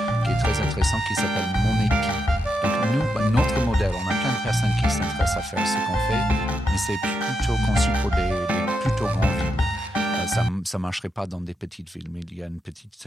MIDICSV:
0, 0, Header, 1, 7, 480
1, 0, Start_track
1, 0, Key_signature, -2, "minor"
1, 0, Tempo, 365631
1, 1067, Time_signature, 4, 2, 24, 8
1, 13765, End_track
2, 0, Start_track
2, 0, Title_t, "Accordion"
2, 0, Program_c, 0, 21
2, 0, Note_on_c, 0, 74, 78
2, 285, Note_on_c, 0, 79, 49
2, 300, Note_off_c, 0, 74, 0
2, 339, Note_on_c, 0, 77, 77
2, 346, Note_off_c, 0, 79, 0
2, 566, Note_off_c, 0, 77, 0
2, 577, Note_on_c, 0, 79, 78
2, 917, Note_off_c, 0, 79, 0
2, 1064, Note_on_c, 0, 82, 106
2, 1512, Note_off_c, 0, 82, 0
2, 1537, Note_on_c, 0, 79, 108
2, 1989, Note_off_c, 0, 79, 0
2, 2019, Note_on_c, 0, 79, 109
2, 2470, Note_off_c, 0, 79, 0
2, 2498, Note_on_c, 0, 77, 86
2, 2737, Note_on_c, 0, 79, 94
2, 2750, Note_off_c, 0, 77, 0
2, 2966, Note_off_c, 0, 79, 0
2, 2986, Note_on_c, 0, 77, 89
2, 3095, Note_off_c, 0, 77, 0
2, 3221, Note_on_c, 0, 74, 85
2, 3699, Note_on_c, 0, 72, 95
2, 3720, Note_off_c, 0, 74, 0
2, 4151, Note_off_c, 0, 72, 0
2, 4186, Note_on_c, 0, 74, 94
2, 4295, Note_off_c, 0, 74, 0
2, 4428, Note_on_c, 0, 72, 93
2, 4764, Note_off_c, 0, 72, 0
2, 4897, Note_on_c, 0, 82, 100
2, 5008, Note_off_c, 0, 82, 0
2, 5146, Note_on_c, 0, 82, 86
2, 5371, Note_off_c, 0, 82, 0
2, 5381, Note_on_c, 0, 79, 113
2, 5832, Note_off_c, 0, 79, 0
2, 5861, Note_on_c, 0, 79, 96
2, 6340, Note_on_c, 0, 77, 84
2, 6361, Note_off_c, 0, 79, 0
2, 6450, Note_off_c, 0, 77, 0
2, 6574, Note_on_c, 0, 79, 87
2, 6822, Note_on_c, 0, 77, 88
2, 6830, Note_off_c, 0, 79, 0
2, 7050, Note_off_c, 0, 77, 0
2, 7061, Note_on_c, 0, 79, 82
2, 7171, Note_off_c, 0, 79, 0
2, 7298, Note_on_c, 0, 81, 95
2, 8452, Note_off_c, 0, 81, 0
2, 8748, Note_on_c, 0, 82, 96
2, 9225, Note_on_c, 0, 79, 88
2, 9244, Note_off_c, 0, 82, 0
2, 9335, Note_off_c, 0, 79, 0
2, 9460, Note_on_c, 0, 79, 100
2, 10173, Note_on_c, 0, 77, 90
2, 10207, Note_off_c, 0, 79, 0
2, 10405, Note_off_c, 0, 77, 0
2, 10419, Note_on_c, 0, 79, 93
2, 10530, Note_off_c, 0, 79, 0
2, 10655, Note_on_c, 0, 77, 90
2, 10885, Note_off_c, 0, 77, 0
2, 10898, Note_on_c, 0, 74, 75
2, 11350, Note_off_c, 0, 74, 0
2, 11380, Note_on_c, 0, 72, 90
2, 11862, Note_on_c, 0, 74, 79
2, 11880, Note_off_c, 0, 72, 0
2, 11972, Note_off_c, 0, 74, 0
2, 12106, Note_on_c, 0, 72, 80
2, 12442, Note_off_c, 0, 72, 0
2, 12583, Note_on_c, 0, 82, 106
2, 12809, Note_off_c, 0, 82, 0
2, 12829, Note_on_c, 0, 82, 83
2, 12937, Note_off_c, 0, 82, 0
2, 13062, Note_on_c, 0, 79, 108
2, 13514, Note_off_c, 0, 79, 0
2, 13534, Note_on_c, 0, 79, 91
2, 13755, Note_off_c, 0, 79, 0
2, 13765, End_track
3, 0, Start_track
3, 0, Title_t, "Trumpet"
3, 0, Program_c, 1, 56
3, 7796, Note_on_c, 1, 72, 99
3, 8017, Note_off_c, 1, 72, 0
3, 8036, Note_on_c, 1, 77, 102
3, 8257, Note_off_c, 1, 77, 0
3, 8271, Note_on_c, 1, 72, 74
3, 8606, Note_off_c, 1, 72, 0
3, 13765, End_track
4, 0, Start_track
4, 0, Title_t, "Clean electric guitar"
4, 0, Program_c, 2, 27
4, 581, Note_on_c, 2, 62, 71
4, 592, Note_on_c, 2, 67, 53
4, 592, Note_on_c, 2, 70, 78
4, 921, Note_off_c, 2, 62, 0
4, 923, Note_off_c, 2, 67, 0
4, 926, Note_off_c, 2, 70, 0
4, 1543, Note_on_c, 2, 62, 74
4, 1556, Note_on_c, 2, 70, 74
4, 1557, Note_on_c, 2, 67, 49
4, 1883, Note_off_c, 2, 62, 0
4, 1885, Note_off_c, 2, 67, 0
4, 1888, Note_off_c, 2, 70, 0
4, 2508, Note_on_c, 2, 62, 70
4, 2518, Note_on_c, 2, 67, 57
4, 2519, Note_on_c, 2, 70, 80
4, 2844, Note_off_c, 2, 62, 0
4, 2847, Note_off_c, 2, 67, 0
4, 2850, Note_off_c, 2, 70, 0
4, 3464, Note_on_c, 2, 60, 72
4, 3471, Note_on_c, 2, 65, 71
4, 3478, Note_on_c, 2, 69, 72
4, 3803, Note_off_c, 2, 60, 0
4, 3806, Note_off_c, 2, 65, 0
4, 3808, Note_off_c, 2, 69, 0
4, 4425, Note_on_c, 2, 60, 74
4, 4433, Note_on_c, 2, 65, 74
4, 4439, Note_on_c, 2, 69, 86
4, 4764, Note_off_c, 2, 60, 0
4, 4767, Note_off_c, 2, 65, 0
4, 4770, Note_off_c, 2, 69, 0
4, 5386, Note_on_c, 2, 62, 66
4, 5396, Note_on_c, 2, 70, 77
4, 5397, Note_on_c, 2, 67, 51
4, 5725, Note_off_c, 2, 62, 0
4, 5726, Note_off_c, 2, 67, 0
4, 5729, Note_off_c, 2, 70, 0
4, 6350, Note_on_c, 2, 62, 61
4, 6359, Note_on_c, 2, 67, 55
4, 6360, Note_on_c, 2, 69, 80
4, 6688, Note_off_c, 2, 62, 0
4, 6690, Note_off_c, 2, 67, 0
4, 6692, Note_off_c, 2, 69, 0
4, 7314, Note_on_c, 2, 60, 67
4, 7323, Note_on_c, 2, 65, 62
4, 7329, Note_on_c, 2, 69, 78
4, 7649, Note_off_c, 2, 60, 0
4, 7653, Note_off_c, 2, 65, 0
4, 7656, Note_off_c, 2, 69, 0
4, 8268, Note_on_c, 2, 60, 85
4, 8280, Note_on_c, 2, 69, 100
4, 8281, Note_on_c, 2, 65, 60
4, 8607, Note_off_c, 2, 60, 0
4, 8610, Note_off_c, 2, 65, 0
4, 8612, Note_off_c, 2, 69, 0
4, 9234, Note_on_c, 2, 62, 60
4, 9245, Note_on_c, 2, 67, 65
4, 9249, Note_on_c, 2, 70, 84
4, 9570, Note_off_c, 2, 62, 0
4, 9572, Note_off_c, 2, 67, 0
4, 9576, Note_off_c, 2, 70, 0
4, 10189, Note_on_c, 2, 62, 68
4, 10196, Note_on_c, 2, 67, 63
4, 10202, Note_on_c, 2, 70, 85
4, 10526, Note_off_c, 2, 62, 0
4, 10530, Note_off_c, 2, 67, 0
4, 10533, Note_off_c, 2, 70, 0
4, 11149, Note_on_c, 2, 60, 68
4, 11158, Note_on_c, 2, 69, 84
4, 11159, Note_on_c, 2, 65, 63
4, 11487, Note_off_c, 2, 60, 0
4, 11488, Note_off_c, 2, 65, 0
4, 11490, Note_off_c, 2, 69, 0
4, 12114, Note_on_c, 2, 60, 75
4, 12117, Note_on_c, 2, 65, 64
4, 12128, Note_on_c, 2, 69, 75
4, 12448, Note_off_c, 2, 60, 0
4, 12450, Note_off_c, 2, 65, 0
4, 12453, Note_off_c, 2, 69, 0
4, 13069, Note_on_c, 2, 62, 70
4, 13082, Note_on_c, 2, 67, 52
4, 13084, Note_on_c, 2, 70, 69
4, 13406, Note_off_c, 2, 62, 0
4, 13409, Note_off_c, 2, 67, 0
4, 13412, Note_off_c, 2, 70, 0
4, 13765, End_track
5, 0, Start_track
5, 0, Title_t, "Upright bass"
5, 0, Program_c, 3, 32
5, 105, Note_on_c, 3, 34, 103
5, 588, Note_off_c, 3, 34, 0
5, 588, Note_on_c, 3, 38, 95
5, 972, Note_off_c, 3, 38, 0
5, 1069, Note_on_c, 3, 31, 78
5, 1261, Note_off_c, 3, 31, 0
5, 2030, Note_on_c, 3, 34, 96
5, 2508, Note_off_c, 3, 34, 0
5, 2508, Note_on_c, 3, 38, 92
5, 2892, Note_off_c, 3, 38, 0
5, 2986, Note_on_c, 3, 29, 87
5, 3179, Note_off_c, 3, 29, 0
5, 3947, Note_on_c, 3, 33, 99
5, 4427, Note_off_c, 3, 33, 0
5, 4427, Note_on_c, 3, 36, 98
5, 4812, Note_off_c, 3, 36, 0
5, 4909, Note_on_c, 3, 31, 84
5, 5101, Note_off_c, 3, 31, 0
5, 5869, Note_on_c, 3, 34, 96
5, 6354, Note_off_c, 3, 34, 0
5, 6354, Note_on_c, 3, 38, 96
5, 6737, Note_off_c, 3, 38, 0
5, 6836, Note_on_c, 3, 29, 81
5, 7026, Note_off_c, 3, 29, 0
5, 7792, Note_on_c, 3, 33, 93
5, 8274, Note_off_c, 3, 33, 0
5, 8274, Note_on_c, 3, 36, 84
5, 8657, Note_off_c, 3, 36, 0
5, 8753, Note_on_c, 3, 31, 73
5, 8944, Note_off_c, 3, 31, 0
5, 9712, Note_on_c, 3, 34, 106
5, 10191, Note_off_c, 3, 34, 0
5, 10191, Note_on_c, 3, 36, 90
5, 10575, Note_off_c, 3, 36, 0
5, 10670, Note_on_c, 3, 29, 75
5, 10862, Note_off_c, 3, 29, 0
5, 11628, Note_on_c, 3, 33, 105
5, 12110, Note_off_c, 3, 33, 0
5, 12110, Note_on_c, 3, 36, 101
5, 12494, Note_off_c, 3, 36, 0
5, 12589, Note_on_c, 3, 31, 85
5, 12781, Note_off_c, 3, 31, 0
5, 13550, Note_on_c, 3, 34, 97
5, 13765, Note_off_c, 3, 34, 0
5, 13765, End_track
6, 0, Start_track
6, 0, Title_t, "Two-headed folk drums"
6, 107, Note_on_c, 9, 37, 80
6, 239, Note_off_c, 9, 37, 0
6, 586, Note_on_c, 9, 36, 76
6, 586, Note_on_c, 9, 37, 85
6, 717, Note_off_c, 9, 37, 0
6, 718, Note_off_c, 9, 36, 0
6, 827, Note_on_c, 9, 37, 80
6, 958, Note_off_c, 9, 37, 0
6, 1067, Note_on_c, 9, 36, 89
6, 1071, Note_on_c, 9, 37, 97
6, 1198, Note_off_c, 9, 36, 0
6, 1202, Note_off_c, 9, 37, 0
6, 1542, Note_on_c, 9, 37, 70
6, 1674, Note_off_c, 9, 37, 0
6, 1788, Note_on_c, 9, 37, 68
6, 1919, Note_off_c, 9, 37, 0
6, 2027, Note_on_c, 9, 37, 81
6, 2158, Note_off_c, 9, 37, 0
6, 2504, Note_on_c, 9, 37, 87
6, 2507, Note_on_c, 9, 36, 86
6, 2635, Note_off_c, 9, 37, 0
6, 2638, Note_off_c, 9, 36, 0
6, 2745, Note_on_c, 9, 37, 90
6, 2877, Note_off_c, 9, 37, 0
6, 2987, Note_on_c, 9, 36, 89
6, 2989, Note_on_c, 9, 37, 90
6, 3118, Note_off_c, 9, 36, 0
6, 3120, Note_off_c, 9, 37, 0
6, 3466, Note_on_c, 9, 37, 76
6, 3597, Note_off_c, 9, 37, 0
6, 3712, Note_on_c, 9, 37, 83
6, 3843, Note_off_c, 9, 37, 0
6, 3946, Note_on_c, 9, 37, 71
6, 4077, Note_off_c, 9, 37, 0
6, 4425, Note_on_c, 9, 37, 90
6, 4427, Note_on_c, 9, 36, 89
6, 4557, Note_off_c, 9, 37, 0
6, 4559, Note_off_c, 9, 36, 0
6, 4672, Note_on_c, 9, 37, 88
6, 4803, Note_off_c, 9, 37, 0
6, 4909, Note_on_c, 9, 36, 90
6, 4909, Note_on_c, 9, 37, 91
6, 5040, Note_off_c, 9, 36, 0
6, 5041, Note_off_c, 9, 37, 0
6, 5391, Note_on_c, 9, 37, 79
6, 5522, Note_off_c, 9, 37, 0
6, 5635, Note_on_c, 9, 37, 75
6, 5767, Note_off_c, 9, 37, 0
6, 5873, Note_on_c, 9, 37, 76
6, 6005, Note_off_c, 9, 37, 0
6, 6354, Note_on_c, 9, 36, 79
6, 6360, Note_on_c, 9, 37, 82
6, 6485, Note_off_c, 9, 36, 0
6, 6491, Note_off_c, 9, 37, 0
6, 6597, Note_on_c, 9, 37, 90
6, 6728, Note_off_c, 9, 37, 0
6, 6835, Note_on_c, 9, 36, 90
6, 6838, Note_on_c, 9, 37, 101
6, 6966, Note_off_c, 9, 36, 0
6, 6969, Note_off_c, 9, 37, 0
6, 7314, Note_on_c, 9, 37, 73
6, 7445, Note_off_c, 9, 37, 0
6, 7557, Note_on_c, 9, 37, 77
6, 7688, Note_off_c, 9, 37, 0
6, 7797, Note_on_c, 9, 37, 70
6, 7928, Note_off_c, 9, 37, 0
6, 8275, Note_on_c, 9, 36, 83
6, 8278, Note_on_c, 9, 37, 89
6, 8406, Note_off_c, 9, 36, 0
6, 8409, Note_off_c, 9, 37, 0
6, 8516, Note_on_c, 9, 37, 85
6, 8647, Note_off_c, 9, 37, 0
6, 8754, Note_on_c, 9, 36, 88
6, 8755, Note_on_c, 9, 37, 87
6, 8885, Note_off_c, 9, 36, 0
6, 8887, Note_off_c, 9, 37, 0
6, 9233, Note_on_c, 9, 37, 77
6, 9364, Note_off_c, 9, 37, 0
6, 9474, Note_on_c, 9, 37, 82
6, 9605, Note_off_c, 9, 37, 0
6, 9709, Note_on_c, 9, 37, 81
6, 9840, Note_off_c, 9, 37, 0
6, 10189, Note_on_c, 9, 37, 89
6, 10191, Note_on_c, 9, 36, 91
6, 10320, Note_off_c, 9, 37, 0
6, 10322, Note_off_c, 9, 36, 0
6, 10431, Note_on_c, 9, 37, 83
6, 10562, Note_off_c, 9, 37, 0
6, 10669, Note_on_c, 9, 36, 84
6, 10670, Note_on_c, 9, 37, 95
6, 10801, Note_off_c, 9, 36, 0
6, 10801, Note_off_c, 9, 37, 0
6, 11152, Note_on_c, 9, 37, 70
6, 11284, Note_off_c, 9, 37, 0
6, 11392, Note_on_c, 9, 37, 78
6, 11523, Note_off_c, 9, 37, 0
6, 11633, Note_on_c, 9, 37, 76
6, 11764, Note_off_c, 9, 37, 0
6, 12109, Note_on_c, 9, 36, 82
6, 12109, Note_on_c, 9, 37, 88
6, 12240, Note_off_c, 9, 36, 0
6, 12241, Note_off_c, 9, 37, 0
6, 12350, Note_on_c, 9, 37, 87
6, 12481, Note_off_c, 9, 37, 0
6, 12588, Note_on_c, 9, 36, 92
6, 12588, Note_on_c, 9, 37, 99
6, 12719, Note_off_c, 9, 37, 0
6, 12720, Note_off_c, 9, 36, 0
6, 13063, Note_on_c, 9, 37, 71
6, 13195, Note_off_c, 9, 37, 0
6, 13308, Note_on_c, 9, 37, 76
6, 13439, Note_off_c, 9, 37, 0
6, 13552, Note_on_c, 9, 37, 85
6, 13683, Note_off_c, 9, 37, 0
6, 13765, End_track
7, 0, Start_track
7, 0, Title_t, "Drums"
7, 106, Note_on_c, 9, 74, 62
7, 237, Note_off_c, 9, 74, 0
7, 349, Note_on_c, 9, 64, 85
7, 481, Note_off_c, 9, 64, 0
7, 586, Note_on_c, 9, 73, 65
7, 717, Note_off_c, 9, 73, 0
7, 823, Note_on_c, 9, 73, 70
7, 833, Note_on_c, 9, 64, 110
7, 954, Note_off_c, 9, 73, 0
7, 964, Note_off_c, 9, 64, 0
7, 1063, Note_on_c, 9, 74, 66
7, 1195, Note_off_c, 9, 74, 0
7, 1545, Note_on_c, 9, 73, 71
7, 1549, Note_on_c, 9, 63, 72
7, 1676, Note_off_c, 9, 73, 0
7, 1680, Note_off_c, 9, 63, 0
7, 1788, Note_on_c, 9, 73, 57
7, 1919, Note_off_c, 9, 73, 0
7, 2024, Note_on_c, 9, 74, 70
7, 2155, Note_off_c, 9, 74, 0
7, 2270, Note_on_c, 9, 63, 64
7, 2401, Note_off_c, 9, 63, 0
7, 2504, Note_on_c, 9, 73, 64
7, 2507, Note_on_c, 9, 63, 75
7, 2635, Note_off_c, 9, 73, 0
7, 2638, Note_off_c, 9, 63, 0
7, 2748, Note_on_c, 9, 73, 72
7, 2879, Note_off_c, 9, 73, 0
7, 2985, Note_on_c, 9, 74, 76
7, 3116, Note_off_c, 9, 74, 0
7, 3469, Note_on_c, 9, 63, 73
7, 3469, Note_on_c, 9, 73, 67
7, 3600, Note_off_c, 9, 63, 0
7, 3600, Note_off_c, 9, 73, 0
7, 3711, Note_on_c, 9, 73, 68
7, 3843, Note_off_c, 9, 73, 0
7, 3948, Note_on_c, 9, 74, 70
7, 4080, Note_off_c, 9, 74, 0
7, 4191, Note_on_c, 9, 63, 63
7, 4322, Note_off_c, 9, 63, 0
7, 4429, Note_on_c, 9, 73, 67
7, 4432, Note_on_c, 9, 63, 78
7, 4432, Note_on_c, 9, 64, 81
7, 4560, Note_off_c, 9, 73, 0
7, 4564, Note_off_c, 9, 63, 0
7, 4564, Note_off_c, 9, 64, 0
7, 4667, Note_on_c, 9, 73, 73
7, 4798, Note_off_c, 9, 73, 0
7, 4908, Note_on_c, 9, 74, 71
7, 5039, Note_off_c, 9, 74, 0
7, 5389, Note_on_c, 9, 73, 65
7, 5393, Note_on_c, 9, 63, 69
7, 5520, Note_off_c, 9, 73, 0
7, 5524, Note_off_c, 9, 63, 0
7, 5631, Note_on_c, 9, 73, 59
7, 5762, Note_off_c, 9, 73, 0
7, 5871, Note_on_c, 9, 74, 70
7, 6002, Note_off_c, 9, 74, 0
7, 6348, Note_on_c, 9, 73, 68
7, 6355, Note_on_c, 9, 63, 85
7, 6480, Note_off_c, 9, 73, 0
7, 6486, Note_off_c, 9, 63, 0
7, 6592, Note_on_c, 9, 73, 69
7, 6724, Note_off_c, 9, 73, 0
7, 6831, Note_on_c, 9, 74, 70
7, 6962, Note_off_c, 9, 74, 0
7, 7315, Note_on_c, 9, 63, 80
7, 7316, Note_on_c, 9, 73, 64
7, 7446, Note_off_c, 9, 63, 0
7, 7447, Note_off_c, 9, 73, 0
7, 7554, Note_on_c, 9, 73, 65
7, 7685, Note_off_c, 9, 73, 0
7, 7799, Note_on_c, 9, 74, 75
7, 7930, Note_off_c, 9, 74, 0
7, 8036, Note_on_c, 9, 63, 55
7, 8167, Note_off_c, 9, 63, 0
7, 8272, Note_on_c, 9, 73, 74
7, 8277, Note_on_c, 9, 63, 82
7, 8277, Note_on_c, 9, 64, 77
7, 8403, Note_off_c, 9, 73, 0
7, 8408, Note_off_c, 9, 63, 0
7, 8408, Note_off_c, 9, 64, 0
7, 8508, Note_on_c, 9, 73, 67
7, 8516, Note_on_c, 9, 64, 70
7, 8639, Note_off_c, 9, 73, 0
7, 8647, Note_off_c, 9, 64, 0
7, 8754, Note_on_c, 9, 74, 74
7, 8885, Note_off_c, 9, 74, 0
7, 9229, Note_on_c, 9, 73, 74
7, 9240, Note_on_c, 9, 63, 69
7, 9361, Note_off_c, 9, 73, 0
7, 9371, Note_off_c, 9, 63, 0
7, 9469, Note_on_c, 9, 73, 60
7, 9600, Note_off_c, 9, 73, 0
7, 9707, Note_on_c, 9, 74, 70
7, 9838, Note_off_c, 9, 74, 0
7, 9958, Note_on_c, 9, 63, 62
7, 10089, Note_off_c, 9, 63, 0
7, 10187, Note_on_c, 9, 73, 74
7, 10195, Note_on_c, 9, 63, 70
7, 10318, Note_off_c, 9, 73, 0
7, 10326, Note_off_c, 9, 63, 0
7, 10422, Note_on_c, 9, 73, 77
7, 10553, Note_off_c, 9, 73, 0
7, 10658, Note_on_c, 9, 74, 63
7, 10790, Note_off_c, 9, 74, 0
7, 11144, Note_on_c, 9, 73, 67
7, 11152, Note_on_c, 9, 63, 85
7, 11275, Note_off_c, 9, 73, 0
7, 11284, Note_off_c, 9, 63, 0
7, 11385, Note_on_c, 9, 73, 59
7, 11517, Note_off_c, 9, 73, 0
7, 11627, Note_on_c, 9, 74, 78
7, 11758, Note_off_c, 9, 74, 0
7, 12106, Note_on_c, 9, 73, 66
7, 12115, Note_on_c, 9, 63, 74
7, 12115, Note_on_c, 9, 64, 83
7, 12237, Note_off_c, 9, 73, 0
7, 12247, Note_off_c, 9, 63, 0
7, 12247, Note_off_c, 9, 64, 0
7, 12349, Note_on_c, 9, 73, 67
7, 12352, Note_on_c, 9, 64, 68
7, 12481, Note_off_c, 9, 73, 0
7, 12483, Note_off_c, 9, 64, 0
7, 12586, Note_on_c, 9, 74, 75
7, 12717, Note_off_c, 9, 74, 0
7, 13067, Note_on_c, 9, 73, 64
7, 13074, Note_on_c, 9, 63, 76
7, 13198, Note_off_c, 9, 73, 0
7, 13205, Note_off_c, 9, 63, 0
7, 13307, Note_on_c, 9, 73, 68
7, 13438, Note_off_c, 9, 73, 0
7, 13547, Note_on_c, 9, 74, 75
7, 13679, Note_off_c, 9, 74, 0
7, 13765, End_track
0, 0, End_of_file